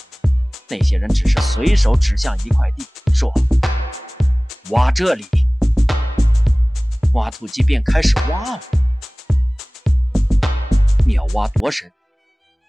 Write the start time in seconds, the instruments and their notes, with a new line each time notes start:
0.12 shaker
0.24 kick, shaker
0.53 shaker
0.69 shaker
0.81 kick, shaker
1.10 fm bass G1, shaker
1.25 fm bass G1, shaker
1.38 kick, clap, shaker
1.66 fm bass G1, shaker
1.82 shaker
1.94 kick, shaker
2.23 shaker
2.39 shaker
2.51 kick, shaker
2.80 shaker
2.96 shaker
3.07 kick, shaker
3.36 fm bass B1, shaker
3.51 fm bass B1, shaker
3.64 kick, clap, shaker
3.93 shaker
4.09 shaker
4.20 kick, shaker
4.50 shaker
4.65 shaker
4.77 kick, shaker
5.06 shaker
5.22 shaker
5.33 kick, shaker
5.62 fm bass A1, shaker
5.77 fm bass A1, shaker
5.90 kick, clap, shaker
6.18 fm bass A1, shaker
6.35 shaker
6.47 kick, shaker
6.76 shaker
6.91 shaker
7.03 kick, shaker
7.32 shaker
7.48 shaker
7.60 kick, shaker
7.88 fm bass G1, shaker
8.04 fm bass G1, shaker
8.17 kick, clap, shaker
8.46 shaker
8.61 shaker
8.73 kick, shaker
9.02 shaker
9.18 shaker
9.30 kick, shaker
9.59 shaker
9.75 shaker
9.86 kick, shaker
10.15 fm bass G1, shaker
10.30 fm bass G1, shaker
10.43 kick, clap, shaker
10.71 fm bass G1, shaker
10.88 shaker
10.99 kick, shaker
11.29 shaker
11.45 shaker
11.56 kick, shaker